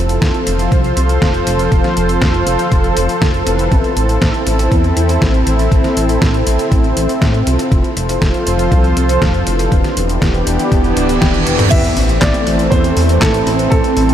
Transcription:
Already playing: F1 F3 C4 F4 A4 C5
0.09 closed hi-hat
0.22 F1, kick, snare, closed hi-hat
0.34 closed hi-hat
0.47 F1 C4 F4 A4 C5, closed hi-hat
0.59 closed hi-hat
0.72 C2, kick, closed hi-hat
0.84 closed hi-hat
0.97 C2 C4 F4 A4 C5, closed hi-hat
1.09 closed hi-hat
1.22 F1, kick, snare, closed hi-hat
1.34 closed hi-hat
1.47 F1 C4 F4 A4 C5, closed hi-hat
1.59 closed hi-hat
1.72 F1, kick, closed hi-hat
1.84 snare, closed hi-hat
1.97 F1 C4 F4 A4 C5, closed hi-hat
2.09 closed hi-hat
2.22 F1, kick, snare, closed hi-hat
2.34 closed hi-hat
2.47 F1 C4 F4 A4 C5, closed hi-hat
2.59 closed hi-hat
2.72 F1, kick, closed hi-hat
2.84 closed hi-hat
2.97 F1 C4 F4 A4 C5, closed hi-hat
3.09 closed hi-hat
3.22 F1, kick, snare, closed hi-hat
3.34 C4 F4 A4 C5, closed hi-hat
3.47 F1 C4 E4 A4 B4, closed hi-hat
3.59 closed hi-hat
3.72 A1 C4 E4, kick, closed hi-hat
3.84 closed hi-hat
3.97 A1 C4 E4 A4 C5, closed hi-hat
4.09 closed hi-hat
4.22 A1, kick, snare, closed hi-hat
4.34 closed hi-hat
4.47 A1 C4 E4 A4 C5, closed hi-hat
4.59 closed hi-hat
4.72 E2, kick, closed hi-hat
4.84 closed hi-hat
4.97 E2 C4 E4 A4 C5, closed hi-hat
5.09 closed hi-hat
5.22 A1, kick, snare, closed hi-hat
5.34 closed hi-hat
5.47 A1 C4 E4 A4 C5, closed hi-hat
5.59 closed hi-hat
5.72 A1, kick, closed hi-hat
5.84 snare, closed hi-hat
5.97 A1 C4 E4 A4 C5, closed hi-hat
6.09 closed hi-hat
6.22 A1, kick, snare, closed hi-hat
6.34 closed hi-hat
6.47 A1 C4 E4 A4 C5, closed hi-hat
6.59 closed hi-hat
6.72 A1, kick, closed hi-hat
6.84 closed hi-hat
6.97 A1 C4 E4 A4 C5, closed hi-hat
7.09 closed hi-hat
7.22 A2, kick, snare, closed hi-hat
7.34 closed hi-hat
7.47 C2 C4 F4 A4 C5, closed hi-hat
7.59 closed hi-hat
7.72 F1 F3 F4 A4 C5, kick, closed hi-hat
7.84 closed hi-hat
7.97 F1 C4 F4 A4 C5, closed hi-hat
8.09 closed hi-hat
8.22 F1, kick, snare, closed hi-hat
8.34 closed hi-hat
8.47 F1 C4 F4 A4 C5, closed hi-hat
8.59 closed hi-hat
8.72 C2, kick, closed hi-hat
8.84 closed hi-hat
8.97 C2 C4 F4 A4 C5, closed hi-hat
9.09 closed hi-hat
9.22 F1, kick, snare, closed hi-hat
9.34 closed hi-hat
9.47 F1 D4 E4 G4 B4, closed hi-hat
9.59 closed hi-hat
9.72 E1 E3 B3 D4 G4, kick, closed hi-hat
9.84 snare, closed hi-hat
9.97 E1 D4 E4 G4 B4, closed hi-hat
10.09 closed hi-hat
10.22 E1, kick, snare, closed hi-hat
10.34 closed hi-hat
10.47 E1 D4 E4 G4 B4, closed hi-hat
10.59 closed hi-hat
10.72 E1, kick, closed hi-hat, reverse cymbal
10.84 closed hi-hat
10.97 D1 D4 E4 G4 B4, closed hi-hat
11.09 closed hi-hat
11.20 E1 G4, kick, snare, closed hi-hat, high tom
11.34 D4 E4 G4 B4, closed hi-hat, high tom
11.47 E1 C4 E4 A4 B4, closed hi-hat
11.59 closed hi-hat, mid tom
11.70 A1 E3 A3 C4 E5, kick, closed hi-hat, crash, sub drop
11.84 closed hi-hat
11.97 A1 C4 E4 A4 C5, open hi-hat
12.09 closed hi-hat
12.20 A1 D5, kick, snare, clap, closed hi-hat
12.34 closed hi-hat
12.47 A1 C4 E4 A4 C5, open hi-hat
12.59 closed hi-hat
12.70 E2 C5, kick, closed hi-hat
12.84 closed hi-hat
12.97 E2 C4 E4 A4 C5, open hi-hat
13.09 closed hi-hat
13.20 A1 A4, kick, snare, clap, closed hi-hat
13.34 closed hi-hat
13.47 A1 C4 E4 A4 C5, open hi-hat
13.59 closed hi-hat
13.70 A1 G3 A4, kick, closed hi-hat
13.84 closed hi-hat
13.97 A1 C4 E4 A4 C5, open hi-hat
14.09 closed hi-hat

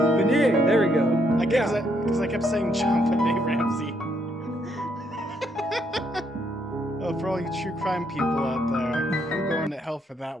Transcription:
Already playing: A#2 E3 D#4 E4 A#4 D#5 E5
0.02 E3
0.19 A#2
0.38 E3
0.54 A#2 C#4 E4 C#5
0.75 E3
0.93 A#2
1.12 E3
1.29 D#2
1.47 A#2
1.85 G#3
2.05 D#2
2.24 A#2
2.43 D#5
2.62 G3
2.79 A#3 G5 G#5
3.03 D#3
3.19 B5
3.24 A#2
3.44 A#3
3.60 B5 D#6
3.65 G#2
4.00 C#6
4.05 D#3
4.45 B3
4.78 B5
5.11 B5
5.18 A#5
5.55 E5 G#5
5.96 C#2
6.35 G#2
6.72 C#3
7.09 E3
7.45 G#5
7.81 B5
8.19 D#2 G5 D#6
8.37 C#6
8.56 A#2 C#6
8.74 D#6
8.93 D#3 G6
9.13 B6
9.31 G3 A#6
9.51 G#6

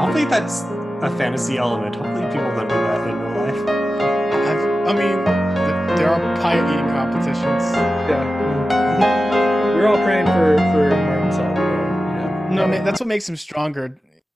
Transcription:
0.06 A#2 C#4 F4 A#4
0.38 F3
0.70 G#3
1.02 F3
1.36 A#2
1.70 G#3 G#5
2.04 A#2 F5
2.22 D#5
2.37 G#3 A#4 C#5
2.70 A#1 A#2 F4 G#4 C#5
3.03 C#4
3.34 G#3
3.67 C#4 D#5
4.00 G#3 G#4 C#5 F5
4.31 C#4 F4 G#4 C#5
4.62 G#3
4.95 C#4 C#5
5.26 F#1 F#2 A#4 D#5
5.56 A#3 C#5
5.88 F3 F4 C5
6.22 A#3
6.52 F3 C#4 F4 A#4
6.83 A#3
7.15 F3
7.43 A#3 C#5
7.74 F1 F2 G#4 C5 F5
8.10 C4
8.39 G#3
8.70 C4 F#5
9.00 G#3 C5 D#5 G#5
9.30 C4 G#4 C5 F5
9.61 G#3
9.92 C4 F5
10.25 F#1 F#2 A#4 C#5 F#5
10.57 F#3 F5
10.90 D#3 G#4 A#4 D#5
11.23 F#3
11.56 D#3 F4 G#4 C#5
11.90 F#3
12.23 D#3
12.59 F#3 D#5
12.92 C#2 F5

